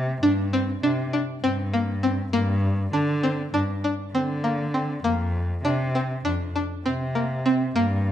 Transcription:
Already playing: cello C3
0.22 cello G2, synth pluck D4
0.53 synth pluck C4
0.82 cello C3, synth pluck D4
1.13 synth pluck D4
1.43 cello G2, synth pluck C4
1.74 synth pluck A#3
2.03 synth pluck C4
2.32 cello G2, synth pluck A#3
2.93 cello D3, synth pluck D4
3.23 synth pluck C4
3.53 cello G2, synth pluck D4
3.84 synth pluck D4
4.14 cello D3, synth pluck C4
4.44 synth pluck A#3
4.74 synth pluck C4
5.04 cello F2, synth pluck A#3
5.64 cello C3, synth pluck D4
5.95 synth pluck C4
6.25 cello F2, synth pluck D4
6.56 synth pluck D4
6.86 cello C3, synth pluck C4
7.15 synth pluck A#3
7.46 synth pluck C4
7.76 cello G2, synth pluck A#3

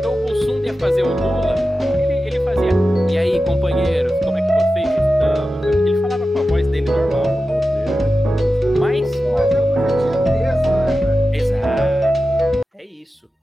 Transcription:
Already playing: upright bass C#2
0.03 hi-hat pedal, ride
0.07 vibraphone A4
0.28 vibraphone G#4, ride
0.41 upright bass G#1, ride
0.66 snare
0.79 upright bass C#2, vibraphone B4, hi-hat pedal, ride
1.03 grand piano F#3 B3 E4 A4 C#5, ride
1.07 vibraphone C#5
1.17 upright bass F#1, ride
1.22 vibraphone E5
1.43 vibraphone D#5, ride
1.55 upright bass G1, snare, hi-hat pedal, ride
1.80 vibraphone C#5, snare, ride
1.94 upright bass C#2
2.31 vibraphone B4, hi-hat pedal, ride
2.56 grand piano F#3 B3 E4 A4 C#5, vibraphone F#4, kick
2.70 upright bass F#2, vibraphone G#4, ride
2.95 vibraphone B4
3.08 hi-hat pedal, ride
3.33 upright bass E2, vibraphone C#5
3.46 upright bass C#2, ride
3.71 grand piano F#3 B3 E4 A4 C#5
3.84 upright bass E2, vibraphone B4, hi-hat pedal, ride
4.09 vibraphone C#5, ride
4.21 upright bass F#2, vibraphone D#5, ride
4.38 vibraphone D#5
4.49 vibraphone E5
4.60 hi-hat pedal, ride
4.84 vibraphone D#5, muted upright bass stroke, snare, ride
4.97 upright bass C#2
5.21 grand piano D#3 A3 G#4 C#5 E5, kick
5.35 hi-hat pedal, ride
5.63 vibraphone G#4
5.72 upright bass F#2, ride
6.10 hi-hat pedal, ride
6.35 snare
6.48 upright bass C#2, ride
6.86 grand piano E3 A3 D#4 G#4 B4, vibraphone B4, hi-hat pedal, ride
7.10 upright bass B1, vibraphone C#5, ride
7.24 upright bass C#2, vibraphone E5, ride
7.48 vibraphone D#5
7.62 hi-hat pedal, ride
7.86 grand piano D#3 G#3 C#4 F#4 B4, vibraphone C#5, snare, ride
8.00 upright bass G#1, ride
8.25 grand piano E3 A3 D#4 G#4 C#5
8.38 vibraphone B4, hi-hat pedal, ride
8.62 vibraphone F#4, ride
8.75 upright bass C#2, vibraphone G#4, ride
9.02 vibraphone B4
9.13 vibraphone B4, hi-hat pedal, ride
9.37 upright bass G#2, vibraphone C#5, ride
9.51 upright bass G#1, ride
9.76 grand piano C#3 F#3 B3 E4 A4
9.88 vibraphone B4, hi-hat pedal, ride
10.13 vibraphone C#5, ride
10.26 upright bass E1, vibraphone E5, ride
10.51 vibraphone D#5
10.64 grand piano F#3 B3 E4 A4 D#5, hi-hat pedal, ride
10.87 vibraphone C#5, snare, ride
11.02 upright bass G#1
11.39 vibraphone B4, hi-hat pedal, ride
11.63 grand piano F#3 B3 E4 A4 D#5, vibraphone E5, muted upright bass stroke, kick, ride
11.77 upright bass C#2, vibraphone C#5, ride
12.02 vibraphone E5
12.15 hi-hat pedal, ride
12.39 vibraphone B4, ride
12.52 upright bass G#1, ride

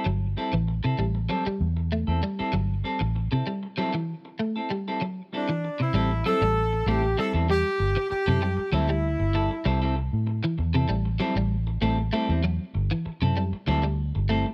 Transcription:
0.06 fingered electric bass G1, clean electric guitar F#3, muted clean electric guitar stroke
0.37 clean electric guitar G3 C4 E4 A4
0.53 fingered electric bass A1, clean electric guitar E3, muted clean electric guitar stroke
0.68 muted clean electric guitar stroke
0.84 clean electric guitar C3 C4 E4 A4, muted fingered electric bass stroke
0.99 fingered electric bass A1, clean electric guitar G3
1.15 muted clean electric guitar stroke
1.29 clean electric guitar F#3 G3 C4 A4, muted clean electric guitar stroke
1.45 clean electric guitar G3, muted clean electric guitar stroke, muted fingered electric bass stroke
1.61 fingered electric bass E2
1.77 muted clean electric guitar stroke
1.92 clean electric guitar A3, muted clean electric guitar stroke
2.07 fingered electric bass E2, clean electric guitar C4 E4 A4
2.22 clean electric guitar G3, muted clean electric guitar stroke
2.39 clean electric guitar G3 C4 E4 A4, muted fingered electric bass stroke
2.53 fingered electric bass G1, clean electric guitar F#3, muted clean electric guitar stroke
2.84 clean electric guitar G3 C4 A4
3.01 fingered electric bass A1, muted clean electric guitar stroke
3.15 muted clean electric guitar stroke
3.32 clean electric guitar C3 C4 E4 A4, muted fingered electric bass stroke
3.47 clean electric guitar G3
3.63 muted clean electric guitar stroke
3.77 clean electric guitar F#3 G3 C4 E4 A4
3.94 clean electric guitar E3, muted clean electric guitar stroke
4.25 muted clean electric guitar stroke
4.39 clean electric guitar A3, muted clean electric guitar stroke
4.56 clean electric guitar C4 E4 A4
4.70 clean electric guitar G3, muted clean electric guitar stroke
4.88 clean electric guitar G3 C4 E4 A4
5.01 clean electric guitar F#3, muted clean electric guitar stroke
5.33 clean electric guitar G3 C4 E4 A4, horn section D4
5.49 clean electric guitar E3, muted clean electric guitar stroke
5.64 muted clean electric guitar stroke
5.80 clean electric guitar C3 C4 E4, horn section E4
5.94 fingered electric bass A1, clean electric guitar G3 C4 A4, muted clean electric guitar stroke
6.11 muted clean electric guitar stroke
6.26 clean electric guitar F#3 G3 C4 E4 A4, horn section A4
6.42 fingered electric bass A1, clean electric guitar G3, muted clean electric guitar stroke
6.73 muted clean electric guitar stroke
6.86 fingered electric bass A1, clean electric guitar G3 A3 C4 E4 A4, horn section G4
7.04 muted clean electric guitar stroke
7.17 clean electric guitar G3 C4 E4 A4, horn section A4
7.34 fingered electric bass E2, clean electric guitar G3 C4 E4 A4
7.48 clean electric guitar G3, horn section G4, muted clean electric guitar stroke
7.79 fingered electric bass G1, muted clean electric guitar stroke
7.96 muted clean electric guitar stroke
8.10 horn section G4, muted clean electric guitar stroke, muted fingered electric bass stroke
8.26 fingered electric bass F#2, clean electric guitar C3 C4 E4 A4
8.42 clean electric guitar G3
8.57 muted clean electric guitar stroke, muted fingered electric bass stroke
8.72 fingered electric bass D2, clean electric guitar F#3 G3 C4 E4 A4, horn section E4
8.89 clean electric guitar G3, muted clean electric guitar stroke
9.20 fingered electric bass G1, muted clean electric guitar stroke
9.34 clean electric guitar G3 E4 A4, muted clean electric guitar stroke
9.51 muted clean electric guitar stroke
9.65 fingered electric bass C2, clean electric guitar G3 C4 E4 A4
9.82 clean electric guitar G3 C4 E4 A4
9.96 muted clean electric guitar stroke
10.13 fingered electric bass A2
10.27 muted clean electric guitar stroke
10.43 clean electric guitar E3, muted clean electric guitar stroke
10.58 fingered electric bass E2, muted clean electric guitar stroke
10.74 clean electric guitar C3 C4 E4 A4
10.89 fingered electric bass A1, clean electric guitar G3
11.05 muted clean electric guitar stroke
11.20 clean electric guitar F#3 G3 C4 E4 A4
11.36 fingered electric bass A1, clean electric guitar G3, muted clean electric guitar stroke
11.67 muted clean electric guitar stroke
11.81 fingered electric bass A1, clean electric guitar G3 A3 C4 E4 A4
11.98 muted clean electric guitar stroke
12.13 clean electric guitar G3 A3 C4 E4 A4
12.29 fingered electric bass E2, clean electric guitar G3 C4 E4
12.43 clean electric guitar F#3, muted clean electric guitar stroke
12.74 fingered electric bass G1, muted clean electric guitar stroke
12.91 clean electric guitar E3, muted clean electric guitar stroke
13.05 muted clean electric guitar stroke, muted fingered electric bass stroke
13.22 fingered electric bass F#2, clean electric guitar C3 C4 E4 A4
13.37 clean electric guitar G3
13.52 muted fingered electric bass stroke, muted clean electric guitar stroke
13.67 fingered electric bass D2, clean electric guitar F#3 G3 C4 E4 A4
13.83 clean electric guitar G3, muted clean electric guitar stroke
14.15 fingered electric bass G1, muted clean electric guitar stroke
14.29 clean electric guitar G3 A3 C4 E4 A4
14.46 muted clean electric guitar stroke

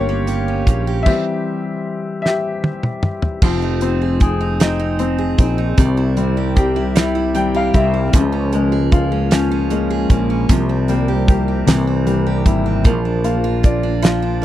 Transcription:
Already playing: fretless electric bass G1, upright piano C#3 G3 A#3 F4 G4 A#4 C#5 F5, steel-string acoustic guitar C#4 G4
0.09 steel-string acoustic guitar A#3
0.27 steel-string acoustic guitar G4, closed hi-hat
0.48 steel-string acoustic guitar C#4
0.67 fretless electric bass A#1, steel-string acoustic guitar A#3, kick, closed hi-hat
0.87 steel-string acoustic guitar G4
1.03 upright piano E3 G3 C4 E5, kick, crash
1.07 upright piano G4
2.22 upright piano G4 E5, snare
2.64 high tom
2.83 mid tom
3.03 mid tom
3.22 floor tom
3.42 fretless electric bass F1, upright piano F3, steel-string acoustic guitar C4, kick, crash
3.62 steel-string acoustic guitar D#4
3.81 upright piano C4, steel-string acoustic guitar C4, closed hi-hat
4.02 steel-string acoustic guitar G#4
4.20 steel-string acoustic guitar C4, upright piano G#4, kick, closed hi-hat
4.41 steel-string acoustic guitar D#4
4.60 steel-string acoustic guitar C4, upright piano D#4, snare, closed hi-hat
4.79 steel-string acoustic guitar D#4
4.99 steel-string acoustic guitar C4, upright piano C4, closed hi-hat
5.18 steel-string acoustic guitar G#4
5.38 fretless electric bass A#1, steel-string acoustic guitar C4, upright piano D#4, kick, closed hi-hat
5.58 steel-string acoustic guitar D#4
5.77 fretless electric bass C2, upright piano C3, steel-string acoustic guitar G3, kick, closed hi-hat
5.97 steel-string acoustic guitar E4
6.17 upright piano G3, steel-string acoustic guitar C4, closed hi-hat
6.37 steel-string acoustic guitar G4
6.56 steel-string acoustic guitar C4, upright piano G4, kick, closed hi-hat
6.76 steel-string acoustic guitar E4
6.96 steel-string acoustic guitar G3, upright piano E4, snare, closed hi-hat
7.15 steel-string acoustic guitar E4
7.35 upright piano G3 G5, steel-string acoustic guitar C4, closed hi-hat
7.55 steel-string acoustic guitar G4, upright piano F5
7.74 fretless electric bass C2, steel-string acoustic guitar C4, upright piano E4 E5, kick, closed hi-hat
7.94 steel-string acoustic guitar E4
8.13 fretless electric bass C#2, upright piano C#3, steel-string acoustic guitar F3, kick, closed hi-hat
8.32 steel-string acoustic guitar C#4
8.52 upright piano G#3, steel-string acoustic guitar A#3, closed hi-hat
8.72 steel-string acoustic guitar G#4
8.92 steel-string acoustic guitar A#3, upright piano F4, kick, closed hi-hat
9.12 steel-string acoustic guitar C#4
9.31 steel-string acoustic guitar F3, upright piano C#4, snare, closed hi-hat
9.51 steel-string acoustic guitar C#4
9.70 upright piano G#3, steel-string acoustic guitar A#3, closed hi-hat
9.90 steel-string acoustic guitar G#4
10.10 fretless electric bass A#1, steel-string acoustic guitar A#3, upright piano C#4, kick, closed hi-hat
10.30 steel-string acoustic guitar C#4
10.49 fretless electric bass C2, upright piano C3, steel-string acoustic guitar F3, kick, closed hi-hat
10.69 steel-string acoustic guitar C4
10.88 upright piano G3, steel-string acoustic guitar A#3, closed hi-hat
11.08 steel-string acoustic guitar G4
11.28 steel-string acoustic guitar A#3, upright piano G4, kick, closed hi-hat
11.48 steel-string acoustic guitar C4
11.66 fretless electric bass C2, upright piano C3, steel-string acoustic guitar E3, snare, closed hi-hat
11.87 steel-string acoustic guitar C4
12.06 upright piano G3, steel-string acoustic guitar A#3, closed hi-hat
12.27 steel-string acoustic guitar G4
12.46 fretless electric bass G#1, steel-string acoustic guitar A#3, upright piano E4, kick, closed hi-hat
12.66 steel-string acoustic guitar C4
12.84 fretless electric bass A#1, steel-string acoustic guitar F3, upright piano A#3, kick, closed hi-hat
13.05 steel-string acoustic guitar D4
13.24 steel-string acoustic guitar A#3, upright piano F4, closed hi-hat
13.44 steel-string acoustic guitar F4
13.63 steel-string acoustic guitar A#3, upright piano D5, kick, closed hi-hat
13.83 steel-string acoustic guitar D4
14.02 steel-string acoustic guitar F3, upright piano F4, snare, closed hi-hat
14.22 steel-string acoustic guitar D4

